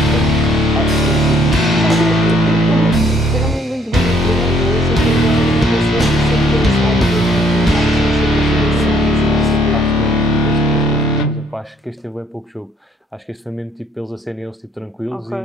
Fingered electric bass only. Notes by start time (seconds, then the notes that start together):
Already playing: D1
1.53 A1
2.91 D1
3.94 F1
4.97 D#1
5.62 A#1
5.97 D1
6.64 C2
7.01 A#1
7.67 D1